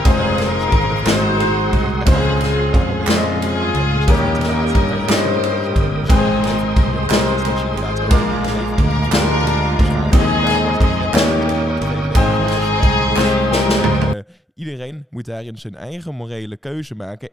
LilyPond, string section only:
\new Staff \with { instrumentName = "String section" } { \time 6/8 \key aes \major \tempo 4. = 60 << { aes'8 bes'4 c''4 r8 | aes'8 aes'8 aes'8 f'8 aes'4 | g'8 bes'4 c''4 r8 | aes'8 bes'8 c''4. c''8~ |
c''8 r8 bes'8 bes'4 r8 | aes'4 aes'8 g'4 r8 | aes'4. g'8 bes'4 | } \\ { <c' ees'>8 ees'4 <ees' ges'>4. | <c' f'>4. r8 <c' f'>4 | <bes des'>8 <des' g'>4 g'4. | <c' ees'>4 <ees' g'>4. <f' aes'>8~ |
<f' aes'>4 r8 <d' f'>4. | <c' ees'>4. <bes des'>4. | <c' ees'>2 <ees' g'>4 | } >> }